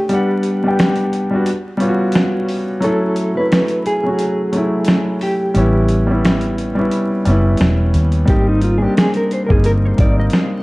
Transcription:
Already playing: upright piano A3 C#4 D4 G#4 G#5, clean electric guitar G4
0.09 upright piano G3 B3 D4, closed hi-hat
0.14 upright piano F#5
0.43 closed hi-hat
0.64 upright piano G3 B3 D4
0.68 upright piano G4
0.79 snare, closed hi-hat
0.96 closed hi-hat
1.13 closed hi-hat
1.31 upright piano G3 B3 D4
1.35 upright piano F#4
1.46 closed hi-hat
1.77 upright piano G3 B3 C#4, closed hi-hat
1.81 upright piano F4
1.88 upright piano F#4
2.12 snare, closed hi-hat
2.49 open hi-hat
2.80 upright piano F#3 A3 C#4, clean electric guitar A4, closed hi-hat
2.85 upright piano E4
3.16 closed hi-hat
3.35 upright piano F#3 A3 C#4, clean electric guitar B4
3.40 upright piano E4
3.52 snare, closed hi-hat
3.68 closed hi-hat
3.86 clean electric guitar G#4, closed hi-hat
4.03 upright piano F#3 A3 C#4
4.08 upright piano F#4
4.19 closed hi-hat
4.52 upright piano F#3 A3 C#4, closed hi-hat
4.57 upright piano E4
4.85 snare, closed hi-hat
5.21 clean electric guitar G4, open hi-hat
5.54 fingered electric bass A1, upright piano G3 B3 C#4, closed hi-hat
5.58 upright piano E4
5.89 closed hi-hat
6.07 upright piano G3 B3 C#4
6.11 upright piano E4
6.25 snare, closed hi-hat
6.41 closed hi-hat
6.58 closed hi-hat
6.75 upright piano G3 B3 C#4
6.79 upright piano E4
6.91 closed hi-hat
7.25 fingered electric bass F#1, upright piano G3 B3 C#4, closed hi-hat
7.30 upright piano E4
7.57 fingered electric bass E1, snare, closed hi-hat
7.94 fingered electric bass D#2, closed hi-hat
8.12 closed hi-hat
8.25 fingered electric bass G#1, upright piano G3 A#3 C4, kick, closed hi-hat
8.30 upright piano D#4, clean electric guitar G4
8.49 clean electric guitar D#4
8.62 clean electric guitar F4, closed hi-hat
8.78 upright piano G3 A#3 C4, clean electric guitar G#4
8.82 upright piano D4, clean electric guitar G4
8.97 clean electric guitar G#4, snare, closed hi-hat
9.14 clean electric guitar A#4, closed hi-hat
9.31 clean electric guitar C5, closed hi-hat
9.46 upright piano G3 A#3, clean electric guitar A#4, kick
9.51 fingered electric bass G1, upright piano C4 D#4, clean electric guitar G#4
9.64 clean electric guitar A#4, closed hi-hat
9.85 clean electric guitar C5
9.97 fingered electric bass G#1, upright piano G3 A#3 C4, clean electric guitar D5, kick, closed hi-hat
10.02 upright piano D#4
10.20 clean electric guitar D#5
10.30 snare, closed hi-hat
10.34 clean electric guitar F5
10.53 clean electric guitar D#5

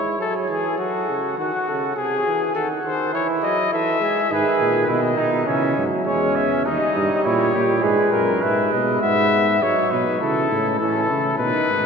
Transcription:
Already playing: trombone G#3, flugelhorn E4, trumpet C#5
0.19 trombone F#3, flugelhorn G#4, trumpet A4
0.49 trombone E3, trumpet G#4
0.78 trombone F#3, trumpet F#4, flugelhorn A4
1.08 trombone C#3
1.38 trombone D#3, trumpet F#4, flugelhorn F#4
1.68 trombone C#3, flugelhorn A4
1.96 trombone C3, trumpet G#4, flugelhorn G#4
2.26 trombone E3
2.55 trombone D#3, flugelhorn F#4, trumpet A4
2.84 trombone D#3, trumpet C5
3.13 trombone E3, flugelhorn E4, trumpet C#5
3.43 trombone F#3, trumpet D#5
3.72 trombone E3, flugelhorn A4, trumpet E5
4.00 trombone G#3, flugelhorn G#4
4.30 tuba G#2, trombone D#3, flugelhorn G#4, trumpet B4
4.60 tuba A#2
4.87 tuba B2, flugelhorn E4, trumpet D#5
5.17 tuba B2, flugelhorn D#4
5.46 tuba C#3, trombone E3, flugelhorn C#4, trumpet E5
5.77 tuba G#2, trombone F#3
6.06 tuba E2, trombone G#3, flugelhorn C#4, trumpet C#5
6.36 trumpet E5
6.65 tuba D#2, trombone G3, flugelhorn D#4, trumpet D#5
6.96 tuba G2
7.24 tuba A#2, flugelhorn E4, trumpet C#5
7.54 tuba A#2, flugelhorn G4
7.82 tuba G#2, trombone G#3, flugelhorn G#4, trumpet B4
8.12 tuba F#2, flugelhorn A#4
8.42 tuba G#2, trombone G#3, flugelhorn B4, trumpet E5
8.72 tuba B2, trumpet D#5
9.01 tuba G#2, trombone G#3, flugelhorn B3, trumpet E5
9.61 tuba G#2, trombone F#3, flugelhorn D#4, trumpet C#5
9.91 tuba B2, trumpet B4
10.21 tuba C#3, trombone E3, flugelhorn E4, trumpet A4
10.51 tuba A2, trombone C#3
10.79 tuba A2, trombone E3, flugelhorn C#4, trumpet A4
11.09 tuba C#3, flugelhorn E4
11.37 tuba B2, trombone D#3, flugelhorn D#4, trumpet B4
11.68 tuba G#2

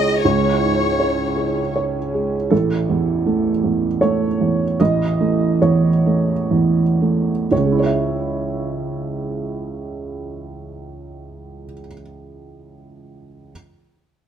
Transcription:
Already playing: felt piano C#2 G#3 G#4 C#5, ambient pad E4 G#4 C#5, violin section D#5
0.25 felt piano C#2, violin section C#5
0.63 felt piano G#2
1.00 felt piano C#5
1.37 felt piano G#4
1.76 felt piano C#5
2.14 felt piano G#3
2.50 felt piano A1 A4
2.90 felt piano E2
3.26 felt piano A3
3.64 felt piano E2
4.01 felt piano A3 C#5
4.41 felt piano E2
4.80 felt piano A1 D#5
5.20 felt piano A3
5.62 felt piano E2 C#5
6.06 felt piano A3
6.51 felt piano E2
7.01 felt piano A3
7.51 felt piano C#2 C#5
7.58 felt piano C#3
7.66 felt piano G#3
7.72 felt piano E4
7.80 felt piano C#5
7.86 felt piano E5

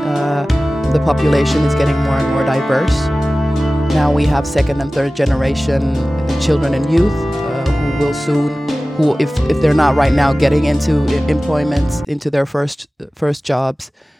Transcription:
Already playing: tine electric piano D3 F3 A3 E5, tenor saxophone E4
0.16 trombone G3, grand piano F4, closed hi-hat
0.49 fingered electric bass D2, tine electric piano D3 A3 G4 E5, trombone A3, grand piano D4, tenor saxophone E4, kick, closed hi-hat
0.83 fingered electric bass D2, grand piano C4, closed hi-hat
1.18 tenor saxophone G4, closed hi-hat
1.51 grand piano D4, tenor saxophone A4, snare, closed hi-hat
1.86 grand piano F4, tenor saxophone F4, closed hi-hat
2.20 tenor saxophone C4, grand piano E4, closed hi-hat
2.54 tenor saxophone D4, grand piano F4, closed hi-hat
2.87 fingered electric bass D2, tine electric piano D3 A3 E4 G4, grand piano D4, tenor saxophone E4, kick, closed hi-hat
3.22 closed hi-hat
3.56 grand piano D4, snare, closed hi-hat
3.90 grand piano C4, snare, closed hi-hat
4.24 trombone E3, grand piano D4, kick, closed hi-hat
4.58 grand piano D4, kick, closed hi-hat
4.92 grand piano F4, snare, closed hi-hat
5.26 fingered electric bass D2, tine electric piano D3 A3 C4 F5, trombone F3, tenor saxophone A3, grand piano C4, kick, closed hi-hat
5.60 closed hi-hat
5.95 trombone E3, tenor saxophone C4, grand piano D4, closed hi-hat
6.28 grand piano C4, tenor saxophone D4, snare, closed hi-hat
6.46 tenor saxophone E4
6.63 tenor saxophone A3, grand piano C4, closed hi-hat
6.80 tenor saxophone B3
6.97 fingered electric bass A1, grand piano D4, tenor saxophone G4, kick, closed hi-hat
7.32 grand piano F5, snare, closed hi-hat
7.49 tenor saxophone F4
7.65 fingered electric bass A1, tine electric piano D3 A3 C4 F5, grand piano D4, tenor saxophone F4, kick, closed hi-hat
8.00 trombone D3, closed hi-hat
8.34 tenor saxophone D4, grand piano F4, closed hi-hat
8.68 grand piano C4, tenor saxophone C4, snare, closed hi-hat
8.77 tenor saxophone B3
8.85 tenor saxophone C4
9.02 tenor saxophone A3, grand piano D4, closed hi-hat
9.22 tenor saxophone B3
9.36 fingered electric bass D2, grand piano C4, tenor saxophone G4, kick, snare, closed hi-hat
9.71 grand piano D4, closed hi-hat
9.90 tenor saxophone F4
10.05 fingered electric bass D2, tine electric piano D3 F3 A3 C4, trombone F3, grand piano C4, kick, closed hi-hat
10.40 tenor saxophone E4, closed hi-hat
10.73 grand piano D4, tenor saxophone D4, closed hi-hat
11.08 grand piano C4, tenor saxophone C4, snare, closed hi-hat
11.42 grand piano C4, closed hi-hat
11.76 fingered electric bass A1, grand piano D4, kick, closed hi-hat

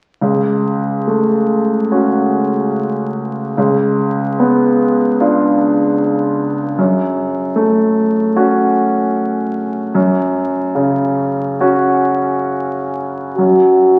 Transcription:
0.21 grand piano C#2
1.07 grand piano A3
1.91 grand piano C#4 F#4
3.57 grand piano C#2
4.39 grand piano B3
5.20 grand piano D4 F4
6.78 grand piano F#2
7.56 grand piano A3
8.36 grand piano C#4 F#4
9.94 grand piano F#2
10.75 grand piano C#3
11.60 grand piano C#4 F#4
13.37 grand piano F#2, french horn F#4

